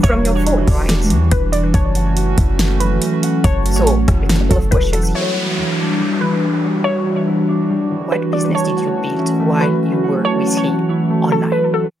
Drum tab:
HH |xxxoxxxx|xxxxxxxx|xxxxxxxx|--------|
SD |----o---|----o---|---ro---|--------|
BD |o--o--o-|o--o----|o--o-oo-|--------|

HH |--------|--------|--------|
SD |--------|--------|--------|
BD |--------|--------|--------|